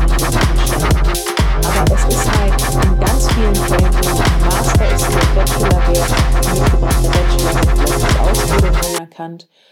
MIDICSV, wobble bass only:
0, 0, Header, 1, 2, 480
1, 0, Start_track
1, 0, Key_signature, -4, "minor"
1, 0, Tempo, 480000
1, 1868, Time_signature, 4, 2, 24, 8
1, 8983, End_track
2, 0, Start_track
2, 0, Title_t, "Wobble bass"
2, 0, Program_c, 0, 39
2, 0, Note_on_c, 0, 29, 95
2, 170, Note_off_c, 0, 29, 0
2, 188, Note_on_c, 0, 29, 95
2, 299, Note_off_c, 0, 29, 0
2, 320, Note_on_c, 0, 27, 99
2, 411, Note_off_c, 0, 27, 0
2, 428, Note_on_c, 0, 29, 97
2, 779, Note_off_c, 0, 29, 0
2, 799, Note_on_c, 0, 32, 100
2, 1130, Note_off_c, 0, 32, 0
2, 1388, Note_on_c, 0, 32, 100
2, 1851, Note_off_c, 0, 32, 0
2, 1868, Note_on_c, 0, 29, 101
2, 2219, Note_off_c, 0, 29, 0
2, 2240, Note_on_c, 0, 27, 99
2, 2331, Note_off_c, 0, 27, 0
2, 2348, Note_on_c, 0, 29, 98
2, 2699, Note_off_c, 0, 29, 0
2, 2720, Note_on_c, 0, 29, 103
2, 2939, Note_off_c, 0, 29, 0
2, 2961, Note_on_c, 0, 29, 98
2, 3291, Note_off_c, 0, 29, 0
2, 3308, Note_on_c, 0, 29, 95
2, 3659, Note_off_c, 0, 29, 0
2, 3680, Note_on_c, 0, 29, 94
2, 4010, Note_off_c, 0, 29, 0
2, 4028, Note_on_c, 0, 29, 95
2, 4139, Note_off_c, 0, 29, 0
2, 4160, Note_on_c, 0, 27, 100
2, 4251, Note_off_c, 0, 27, 0
2, 4268, Note_on_c, 0, 29, 97
2, 4619, Note_off_c, 0, 29, 0
2, 4640, Note_on_c, 0, 29, 94
2, 4731, Note_off_c, 0, 29, 0
2, 4748, Note_on_c, 0, 41, 95
2, 4971, Note_off_c, 0, 41, 0
2, 4988, Note_on_c, 0, 29, 103
2, 5099, Note_off_c, 0, 29, 0
2, 5119, Note_on_c, 0, 29, 98
2, 5210, Note_off_c, 0, 29, 0
2, 5228, Note_on_c, 0, 29, 94
2, 5579, Note_off_c, 0, 29, 0
2, 5599, Note_on_c, 0, 29, 97
2, 5690, Note_off_c, 0, 29, 0
2, 5707, Note_on_c, 0, 29, 99
2, 6058, Note_off_c, 0, 29, 0
2, 6079, Note_on_c, 0, 27, 101
2, 6170, Note_off_c, 0, 27, 0
2, 6188, Note_on_c, 0, 29, 99
2, 6539, Note_off_c, 0, 29, 0
2, 6559, Note_on_c, 0, 29, 99
2, 6778, Note_off_c, 0, 29, 0
2, 6798, Note_on_c, 0, 29, 98
2, 7130, Note_off_c, 0, 29, 0
2, 7148, Note_on_c, 0, 29, 97
2, 7499, Note_off_c, 0, 29, 0
2, 7518, Note_on_c, 0, 29, 95
2, 7850, Note_off_c, 0, 29, 0
2, 7866, Note_on_c, 0, 29, 101
2, 7978, Note_off_c, 0, 29, 0
2, 7998, Note_on_c, 0, 27, 100
2, 8090, Note_off_c, 0, 27, 0
2, 8107, Note_on_c, 0, 29, 99
2, 8458, Note_off_c, 0, 29, 0
2, 8478, Note_on_c, 0, 32, 96
2, 8810, Note_off_c, 0, 32, 0
2, 8983, End_track
0, 0, End_of_file